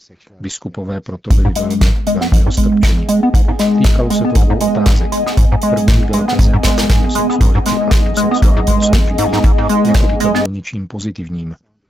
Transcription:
1.30 1.38 G#2 medium
1.30 10.46 B3 medium
1.30 kick loud
1.30 closed hi-hat medium
1.45 1.49 G#2 loud
1.45 closed hi-hat soft
1.50 10.46 D#5 medium
1.55 1.83 G#3 medium
1.55 closed hi-hat medium
1.67 10.46 G#4 medium
1.67 closed hi-hat soft
1.81 1.93 G#2 medium
1.81 kick loud
1.81 snare loud
1.81 closed hi-hat medium
1.92 10.09 G#5 medium
1.92 closed hi-hat soft
2.07 2.19 G#3 medium
2.07 closed hi-hat medium
2.21 2.27 B3 medium
2.21 snare soft
2.21 closed hi-hat soft
2.32 2.40 G#2 medium
2.32 kick loud
2.32 closed hi-hat medium
2.46 2.50 G#2 medium
2.46 closed hi-hat soft
2.57 2.85 G#3 medium
2.57 kick medium
2.57 closed hi-hat medium
2.72 closed hi-hat soft
2.83 2.95 G#2 medium
2.83 kick loud
2.83 snare loud
2.83 closed hi-hat medium
2.97 closed hi-hat soft
3.08 3.20 G#3 medium
3.08 closed hi-hat medium
3.23 3.29 B3 medium
3.23 closed hi-hat soft
3.34 3.42 G#2 medium
3.34 kick loud
3.34 closed hi-hat medium
3.48 3.52 G#2 loud
3.48 closed hi-hat soft
3.59 3.86 G#3 medium
3.59 snare soft
3.59 closed hi-hat medium
3.84 3.97 G#2 medium
3.84 kick loud
3.84 snare medium
3.84 closed hi-hat medium
3.99 closed hi-hat soft
4.10 4.22 G#3 medium
4.10 closed hi-hat medium
4.25 4.31 B3 medium
4.25 closed hi-hat soft
4.35 4.43 G#2 medium
4.35 kick loud
4.35 closed hi-hat medium
4.50 4.54 G#2 medium
4.50 closed hi-hat soft
4.61 4.88 G#3 medium
4.61 closed hi-hat medium
4.75 closed hi-hat soft
4.86 4.98 G#2 medium
4.86 kick loud
4.86 snare loud
4.86 closed hi-hat medium
5.01 closed hi-hat soft
5.12 5.24 G#3 medium
5.12 closed hi-hat medium
5.26 5.32 B3 medium
5.26 snare soft
5.26 closed hi-hat soft
5.37 5.45 G#2 medium
5.37 kick loud
5.37 closed hi-hat medium
5.52 5.55 G#2 loud
5.52 closed hi-hat soft
5.62 5.90 G#3 medium
5.62 closed hi-hat medium
5.77 closed hi-hat soft
5.88 6.00 G#2 medium
5.88 kick loud
5.88 snare loud
5.88 closed hi-hat medium
6.03 closed hi-hat soft
6.13 6.25 G#3 medium
6.13 closed hi-hat medium
6.28 6.34 B3 medium
6.28 snare soft
6.28 closed hi-hat soft
6.39 6.47 G#2 medium
6.39 kick loud
6.39 closed hi-hat medium
6.53 6.57 G#2 loud
6.53 closed hi-hat soft
6.63 6.91 G#3 medium
6.63 kick medium
6.63 snare loud
6.63 closed hi-hat medium
6.78 snare loud
6.78 closed hi-hat soft
6.78 closed hi-hat medium
6.90 7.02 G#2 medium
6.90 kick loud
6.90 snare loud
6.90 closed hi-hat medium
7.04 closed hi-hat soft
7.15 7.27 G#3 medium
7.15 closed hi-hat medium
7.30 7.36 B3 medium
7.30 closed hi-hat soft
7.41 7.49 G#2 medium
7.41 kick loud
7.41 closed hi-hat medium
7.55 7.59 G#2 loud
7.55 closed hi-hat soft
7.66 7.93 G#3 medium
7.66 snare soft
7.66 closed hi-hat medium
7.91 8.03 G#2 medium
7.91 kick loud
7.91 snare loud
7.91 closed hi-hat medium
8.06 closed hi-hat soft
8.17 8.29 G#3 medium
8.17 closed hi-hat medium
8.31 8.37 B3 medium
8.31 closed hi-hat soft
8.42 8.50 G#2 medium
8.42 kick loud
8.42 closed hi-hat medium
8.57 8.60 G#2 loud
8.57 closed hi-hat soft
8.67 8.95 G#3 medium
8.67 kick medium
8.67 closed hi-hat medium
8.82 closed hi-hat soft
8.93 8.98 B3 medium
8.93 kick loud
8.93 snare loud
8.93 closed hi-hat medium
9.08 closed hi-hat soft
9.18 9.27 G#2 loud
9.18 closed hi-hat medium
9.33 9.39 G#2 loud
9.33 snare soft
9.33 closed hi-hat soft
9.44 9.52 G#2 medium
9.44 kick loud
9.44 closed hi-hat medium
9.58 9.68 G#2 medium
9.58 closed hi-hat soft
9.69 9.96 G#3 medium
9.69 closed hi-hat medium
9.85 closed hi-hat soft
9.94 10.07 G#2 medium
9.94 kick loud
9.94 snare medium
9.94 closed hi-hat medium
10.09 closed hi-hat soft
10.20 10.32 G#3 medium
10.20 closed hi-hat medium
10.35 10.41 B3 medium
10.35 snare soft
10.35 closed hi-hat soft

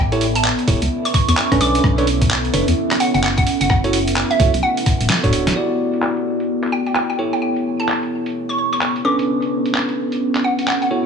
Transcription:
0.00 0.52 A1 medium
0.00 11.06 B3 medium
0.00 11.06 E4 medium
0.00 11.06 A4 medium
0.12 0.26 E4 medium
0.12 0.26 G4 medium
0.12 0.26 A4 medium
0.12 0.26 C#5 medium
0.12 closed hi-hat soft
0.21 open hi-hat loud
0.35 0.53 A5 medium
0.35 closed hi-hat medium
0.44 5.56 C#4 medium
0.44 clap loud
0.59 closed hi-hat soft
0.68 0.78 E1 medium
0.68 0.79 E4 medium
0.68 0.79 G4 medium
0.68 0.79 A4 medium
0.68 0.79 C#5 medium
0.68 kick loud
0.68 open hi-hat loud
0.82 0.88 C#2 medium
0.82 closed hi-hat medium
1.05 1.11 C#6 medium
1.05 closed hi-hat medium
1.14 1.23 C#6 medium
1.14 kick loud
1.14 cross-stick soft
1.14 open hi-hat loud
1.28 1.35 E2 loud
1.28 1.34 C#6 medium
1.28 closed hi-hat medium
1.37 1.47 C#6 medium
1.37 clap loud
1.52 1.58 A1 loud
1.52 1.95 C#4 loud
1.52 1.95 D4 medium
1.52 1.95 A4 medium
1.52 1.95 B4 medium
1.52 kick medium
1.52 cross-stick soft
1.52 closed hi-hat medium
1.61 1.79 B1 medium
1.61 2.27 D6 medium
1.61 open hi-hat loud
1.75 closed hi-hat medium
1.84 2.49 B1 loud
1.84 kick loud
1.84 cross-stick medium
1.98 2.06 D4 medium
1.98 2.06 A4 medium
1.98 2.06 B4 medium
1.98 2.06 C#5 loud
1.98 closed hi-hat soft
2.07 open hi-hat loud
2.21 kick loud
2.21 closed hi-hat medium
2.30 clap loud
2.45 closed hi-hat soft
2.54 2.64 F#1 medium
2.54 2.65 D4 medium
2.54 2.65 A4 medium
2.54 2.65 B4 medium
2.54 2.65 C#5 medium
2.54 open hi-hat loud
2.68 2.74 E2 medium
2.68 closed hi-hat medium
2.91 cross-stick medium
2.91 clap medium
2.91 closed hi-hat medium
3.00 3.09 F#5 medium
3.00 open hi-hat loud
3.14 3.43 F#1 medium
3.14 3.20 F#5 medium
3.14 open hi-hat medium
3.23 3.33 F#5 medium
3.23 clap loud
3.37 3.43 F#5 medium
3.37 kick loud
3.37 closed hi-hat medium
3.47 open hi-hat loud
3.61 4.24 F#1 medium
3.61 3.67 F#5 medium
3.61 closed hi-hat medium
3.69 3.79 F#5 medium
3.69 kick loud
3.69 cross-stick medium
3.84 3.98 E4 medium
3.84 3.98 F#4 medium
3.84 3.98 A4 medium
3.84 3.98 C#5 medium
3.84 closed hi-hat soft
3.93 open hi-hat loud
4.08 closed hi-hat medium
4.16 clap loud
4.31 4.61 E5 medium
4.31 closed hi-hat soft
4.40 4.50 C#2 medium
4.40 4.51 E4 medium
4.40 4.51 F#4 medium
4.40 4.51 A4 medium
4.40 4.51 C#5 medium
4.40 kick loud
4.40 open hi-hat loud
4.54 4.60 B1 medium
4.54 closed hi-hat medium
4.63 5.09 F#5 medium
4.77 open hi-hat medium
4.86 kick loud
4.86 cross-stick soft
4.86 open hi-hat loud
5.01 5.07 D1 loud
5.01 closed hi-hat medium
5.10 snare loud
5.10 clap loud
5.24 5.52 D1 loud
5.24 5.55 D4 loud
5.24 5.55 F#4 medium
5.24 5.55 A4 medium
5.24 5.55 C#5 loud
5.24 kick medium
5.24 closed hi-hat medium
5.33 open hi-hat loud
5.47 snare medium
5.47 closed hi-hat medium
5.56 7.17 E4 medium
5.56 7.17 F#4 medium
5.56 7.17 G4 medium
5.56 7.17 D5 medium
5.70 closed hi-hat soft
5.94 closed hi-hat medium
6.03 clap loud
6.17 closed hi-hat soft
6.40 closed hi-hat medium
6.63 clap medium
6.63 closed hi-hat soft
6.72 6.81 G5 medium
6.86 6.92 G5 medium
6.86 closed hi-hat medium
6.95 7.05 G5 medium
6.95 clap loud
7.10 7.15 G5 medium
7.10 closed hi-hat soft
7.19 9.03 E4 medium
7.19 9.03 G4 medium
7.19 9.03 A4 medium
7.19 9.03 C#5 medium
7.33 7.39 G5 medium
7.33 closed hi-hat medium
7.42 7.51 G5 medium
7.56 closed hi-hat soft
7.80 7.97 A5 medium
7.80 closed hi-hat medium
7.88 clap loud
8.03 11.06 C#4 medium
8.03 closed hi-hat soft
8.26 closed hi-hat medium
8.49 8.55 C#6 medium
8.49 closed hi-hat soft
8.58 8.67 C#6 medium
8.73 8.78 C#6 medium
8.73 closed hi-hat medium
8.81 8.91 C#6 medium
8.81 clap loud
8.96 closed hi-hat soft
9.05 10.89 C#4 medium
9.05 10.89 D4 medium
9.05 10.89 A4 medium
9.05 10.89 B4 medium
9.05 9.71 D6 medium
9.19 closed hi-hat medium
9.42 closed hi-hat soft
9.66 closed hi-hat medium
9.74 clap loud
9.89 closed hi-hat soft
10.12 closed hi-hat medium
10.35 clap medium
10.35 closed hi-hat soft
10.44 10.54 F#5 medium
10.59 10.64 F#5 medium
10.59 closed hi-hat medium
10.67 10.77 F#5 medium
10.67 clap loud
10.82 10.88 F#5 medium
10.82 closed hi-hat soft
10.91 11.06 F#3 medium
10.91 11.06 E4 medium
10.91 11.06 F#4 medium
10.91 11.06 A4 medium
10.91 11.06 C#5 medium

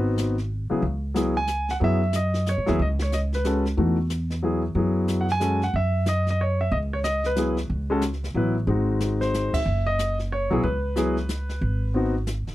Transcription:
0.00 0.66 G#1 medium
0.00 0.34 B3 medium
0.00 0.34 C4 medium
0.00 0.34 D#4 medium
0.00 0.35 F#4 medium
0.00 0.13 B4 medium
0.18 snare medium
0.18 hi-hat pedal medium
0.38 snare soft
0.70 0.81 C#3 medium
0.70 0.81 F#3 soft
0.70 0.82 B3 medium
0.70 0.82 E4 soft
0.70 0.82 G#4 medium
0.70 muted upright bass stroke soft
0.82 1.77 C#2 medium
0.82 brush sweep soft
1.14 1.33 F#3 medium
1.14 1.34 B3 soft
1.14 1.34 E4 medium
1.14 1.35 G#4 medium
1.14 snare medium
1.14 hi-hat pedal soft
1.37 1.70 G#5 loud
1.47 snare medium
1.47 hi-hat pedal medium
1.69 1.76 F#5 medium
1.69 snare soft
1.80 2.53 F#2 medium
1.80 1.99 F#3 medium
1.80 1.99 B3 soft
1.80 2.00 E4 soft
1.80 2.00 G#4 medium
1.80 2.16 E5 medium
1.80 brush sweep soft
2.13 2.48 D#5 medium
2.13 snare medium
2.13 hi-hat pedal medium
2.34 snare soft
2.46 2.67 C#5 medium
2.46 snare medium
2.46 hi-hat pedal soft
2.58 2.68 G#2 medium
2.66 2.79 D#2 medium
2.66 2.78 F#3 medium
2.66 2.78 B3 medium
2.66 2.78 E4 medium
2.66 2.78 G#4 medium
2.66 2.80 E5 medium
2.66 snare soft
2.79 3.73 C#2 medium
2.79 2.87 D#5 medium
2.79 brush sweep soft
2.99 3.14 C#5 medium
2.99 snare medium
3.12 3.19 D#5 medium
3.12 snare medium
3.12 hi-hat pedal medium
3.33 3.64 B4 medium
3.33 snare soft
3.44 3.63 G#3 soft
3.44 3.63 C#4 soft
3.44 3.64 F#4 soft
3.44 3.64 A4 medium
3.44 snare medium
3.44 hi-hat pedal medium
3.65 snare soft
3.77 4.71 E2 medium
3.77 3.96 E3 soft
3.77 3.96 A3 soft
3.77 3.96 D#4 soft
3.77 3.97 F#4 soft
3.77 brush sweep soft
4.10 snare medium
4.10 hi-hat pedal medium
4.30 snare soft
4.43 4.61 F#3 medium
4.43 4.61 B3 soft
4.43 4.62 E4 medium
4.43 4.62 G#4 medium
4.75 5.69 F#2 medium
4.75 5.24 F#3 medium
4.75 5.25 B3 soft
4.75 5.25 E4 soft
4.75 5.25 G#4 medium
4.75 brush sweep soft
5.08 snare medium
5.08 hi-hat pedal medium
5.21 5.29 F#5 medium
5.29 5.64 G#5 loud
5.29 snare soft
5.40 5.59 G#3 soft
5.40 5.59 C#4 soft
5.40 5.59 F#4 soft
5.40 5.60 A4 medium
5.40 snare medium
5.40 hi-hat pedal medium
5.62 5.74 F#5 medium
5.62 snare soft
5.73 6.68 F#2 medium
5.73 6.05 E5 medium
5.73 brush sweep soft
6.06 6.26 D#5 medium
6.06 snare medium
6.06 hi-hat pedal soft
6.26 6.41 D#5 medium
6.26 snare soft
6.41 6.59 C#5 medium
6.61 6.73 E5 medium
6.71 7.66 C#2 medium
6.71 6.77 D#5 medium
6.71 brush sweep soft
6.93 6.98 C#5 medium
7.04 7.25 D#5 medium
7.04 snare medium
7.04 hi-hat pedal medium
7.24 7.56 B4 medium
7.24 snare soft
7.36 7.55 F#3 soft
7.36 7.55 B3 soft
7.36 7.56 E4 soft
7.36 7.56 G#4 medium
7.36 snare medium
7.36 hi-hat pedal medium
7.57 snare soft
7.69 8.31 C#2 medium
7.69 brush sweep soft
7.90 8.01 G#3 medium
7.90 8.01 C#4 medium
7.90 8.02 F#4 medium
7.90 8.02 A4 medium
8.01 snare medium
8.01 hi-hat pedal medium
8.12 snare soft
8.24 snare soft
8.34 8.65 A1 medium
8.34 8.53 F#3 medium
8.34 8.54 B3 medium
8.34 8.54 E4 medium
8.34 8.54 B4 medium
8.67 9.49 G#1 medium
8.67 9.58 G#3 medium
8.67 9.58 C4 soft
8.67 9.59 D#4 soft
8.67 9.59 F#4 medium
8.67 brush sweep soft
9.00 snare medium
9.00 hi-hat pedal soft
9.21 9.51 C5 medium
9.21 snare soft
9.34 snare medium
9.34 hi-hat pedal medium
9.54 9.87 E5 medium
9.54 muted upright bass stroke soft
9.54 kick medium
9.54 ride medium
9.66 10.47 F#1 medium
9.66 brush sweep soft
9.87 10.17 D#5 medium
9.99 snare medium
9.99 hi-hat pedal medium
10.19 snare soft
10.32 10.62 C#5 medium
10.50 10.62 B1 medium
10.50 10.62 F#3 medium
10.50 10.62 B3 medium
10.50 10.63 E4 medium
10.50 10.63 G#4 medium
10.63 11.58 C#2 medium
10.63 11.90 B4 medium
10.63 brush sweep soft
10.96 11.15 F#3 medium
10.96 11.15 B3 medium
10.96 11.15 E4 medium
10.96 11.16 G#4 medium
10.96 snare medium
10.96 hi-hat pedal soft
11.17 snare soft
11.29 snare medium
11.29 hi-hat pedal medium
11.49 snare soft
11.61 12.43 G#1 medium
11.61 brush sweep soft
11.94 12.13 B3 medium
11.94 12.13 C4 soft
11.94 12.14 D#4 soft
11.94 12.14 F#4 medium
12.27 snare medium
12.27 hi-hat pedal medium
12.47 muted upright bass stroke soft
12.47 snare soft

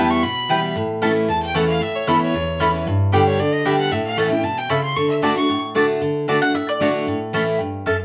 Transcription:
0.00 0.21 E2 medium
0.00 0.22 E3 medium
0.00 0.22 G3 medium
0.00 0.22 B3 loud
0.00 0.23 E4 loud
0.00 0.12 A5 loud
0.11 0.25 C#6 loud
0.23 0.73 B2 medium
0.23 0.76 B5 loud
0.49 0.74 E3 medium
0.49 0.75 G3 medium
0.49 0.59 B3 medium
0.49 0.75 B3 medium
0.49 0.59 E4 medium
0.49 0.75 E4 loud
0.49 0.59 B4 medium
0.49 0.59 G5 medium
0.76 1.26 A2 medium
1.02 1.27 E3 loud
1.02 1.27 A3 medium
1.02 1.11 C#4 medium
1.02 1.27 C#4 loud
1.02 1.28 E4 medium
1.02 1.12 A4 loud
1.02 1.12 E5 medium
1.02 1.12 A5 loud
1.28 1.79 E2 medium
1.28 1.41 A5 medium
1.42 1.57 G5 loud
1.54 1.80 E3 medium
1.54 1.80 A3 medium
1.54 1.64 C#4 medium
1.54 1.80 C#4 loud
1.54 1.80 E4 loud
1.54 1.64 A4 medium
1.54 1.64 E5 medium
1.54 1.68 F#5 loud
1.54 1.65 A5 medium
1.69 1.83 F5 loud
1.81 2.31 A2 medium
1.81 1.97 E5 medium
1.96 2.10 C#5 medium
2.07 2.32 E3 medium
2.07 2.33 B3 loud
2.07 2.17 C#4 medium
2.07 2.33 C#4 medium
2.07 2.33 E4 loud
2.07 2.17 A4 medium
2.07 2.21 A4 medium
2.07 2.17 E5 medium
2.07 2.17 B5 loud
2.22 2.83 C#5 loud
2.34 2.84 E2 medium
2.60 2.85 E3 medium
2.60 2.85 B3 medium
2.60 2.69 C#4 medium
2.60 2.86 C#4 loud
2.60 2.86 E4 loud
2.60 2.69 A4 medium
2.60 2.70 E5 loud
2.60 2.70 B5 medium
2.87 3.37 G2 medium
3.12 3.38 D3 loud
3.12 3.38 G3 loud
3.12 3.22 B3 medium
3.12 3.38 B3 medium
3.12 3.22 G4 medium
3.12 3.39 G4 loud
3.12 3.22 D5 loud
3.12 3.22 G5 loud
3.27 3.41 C#5 medium
3.39 3.64 D3 medium
3.39 3.54 D5 medium
3.53 3.68 D#5 loud
3.65 3.90 D3 medium
3.65 3.90 G3 medium
3.65 3.74 B3 medium
3.65 3.91 B3 loud
3.65 3.75 G4 medium
3.65 3.91 G4 medium
3.65 3.75 D5 medium
3.65 3.78 E5 medium
3.65 3.75 G5 medium
3.79 3.93 F#5 loud
3.91 4.42 A2 loud
3.91 4.05 E5 loud
4.06 4.20 F5 medium
4.17 4.30 E3 medium
4.17 4.31 A3 loud
4.17 4.27 C#4 medium
4.17 4.31 C#4 loud
4.17 4.29 E4 loud
4.17 4.27 A4 loud
4.17 4.27 E5 medium
4.17 4.30 F#5 medium
4.17 4.28 A5 loud
4.31 4.44 C#4 medium
4.31 4.43 E4 medium
4.31 4.45 G5 loud
4.44 4.69 B2 medium
4.44 4.59 A5 loud
4.57 4.71 G5 loud
4.70 4.95 C#3 medium
4.70 4.79 C#4 loud
4.70 4.80 A4 medium
4.70 4.80 E5 medium
4.70 4.80 A5 loud
4.70 4.83 B5 medium
4.83 4.98 C6 loud
4.96 5.21 D3 medium
4.96 5.10 C#6 loud
5.10 5.25 E5 medium
5.22 5.36 D3 medium
5.22 5.32 A3 medium
5.22 5.36 A3 medium
5.22 5.36 D4 loud
5.22 5.32 F#4 medium
5.22 5.35 F#4 loud
5.22 5.32 D5 loud
5.22 5.35 A5 loud
5.22 5.32 A5 loud
5.36 5.49 D4 medium
5.36 5.48 F#4 medium
5.36 5.61 C#6 loud
5.49 5.99 A2 medium
5.75 6.00 D3 medium
5.75 5.84 A3 medium
5.75 6.00 A3 medium
5.75 6.01 D4 medium
5.75 5.85 F#4 medium
5.75 6.01 F#4 medium
5.75 5.85 D5 medium
5.75 5.85 A5 loud
6.02 6.27 D3 medium
6.28 6.41 D3 medium
6.28 6.37 A3 medium
6.28 6.41 A3 medium
6.28 6.42 D4 medium
6.28 6.38 F#4 medium
6.28 6.40 F#4 medium
6.28 6.38 D5 loud
6.28 6.38 A5 loud
6.41 6.55 D4 soft
6.41 6.54 F#4 medium
6.41 6.54 F#5 loud
6.54 7.04 A2 medium
6.54 6.68 E5 medium
6.69 6.81 D5 medium
6.80 7.05 D3 medium
6.80 7.06 A3 medium
6.80 6.90 A3 medium
6.80 7.06 D4 medium
6.80 6.90 F#4 medium
6.80 7.06 F#4 loud
6.80 7.19 C#5 medium
6.80 6.91 D5 medium
6.80 6.91 A5 medium
7.07 7.57 A2 medium
7.33 7.58 E3 medium
7.33 7.59 A3 medium
7.33 7.43 C#4 medium
7.33 7.59 C#4 medium
7.33 7.59 E4 loud
7.33 7.43 A4 medium
7.33 7.43 E5 medium
7.33 7.43 A5 loud
7.60 7.85 G2 medium
7.86 8.04 F#2 medium
7.86 7.95 C#4 medium
7.86 7.96 A4 medium
7.86 7.96 E5 medium
7.86 7.96 A5 loud

